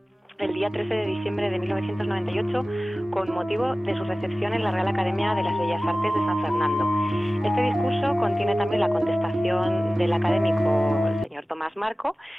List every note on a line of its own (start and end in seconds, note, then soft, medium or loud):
0.41 3.27 G#2 medium
0.41 0.67 D#4 medium
0.73 0.98 F4 soft
1.05 1.30 D#4 medium
1.37 1.62 F4 soft
1.69 1.94 D#4 medium
2.00 2.25 F4 soft
2.32 2.57 F4 medium
2.64 2.89 G#4 soft
2.96 3.21 F4 medium
3.27 6.11 G#2 medium
3.27 3.52 E4 medium
3.59 3.84 F4 soft
3.90 4.15 E4 medium
4.22 4.47 F4 medium
4.54 4.79 E4 medium
4.86 5.11 F4 soft
4.86 5.18 G5 medium
5.19 5.44 E4 medium
5.19 5.83 A#5 medium
5.50 5.76 G4 medium
5.82 6.08 E4 soft
5.82 6.47 C6 medium
6.15 9.03 G#2 medium
6.15 6.40 D#4 medium
6.47 6.72 F4 medium
6.47 7.08 C6 medium
6.79 7.04 D#4 medium
7.12 7.36 F4 medium
7.42 7.68 D#4 medium
7.42 7.75 G#5 medium
7.74 8.00 F4 medium
7.74 8.06 F5 medium
8.06 8.31 F4 medium
8.06 8.67 F5 medium
8.39 8.63 G#4 medium
8.71 8.95 F4 medium
8.71 9.04 D#5 medium
9.02 11.24 G#2 medium
9.02 9.26 E4 medium
9.02 9.34 E5 medium
9.34 9.58 F4 medium
9.34 9.93 E5 medium
9.65 9.89 E4 medium
9.96 10.21 F4 medium
10.27 10.52 E4 medium
10.27 11.24 E5 medium
10.60 10.84 F4 medium
10.90 11.15 E4 medium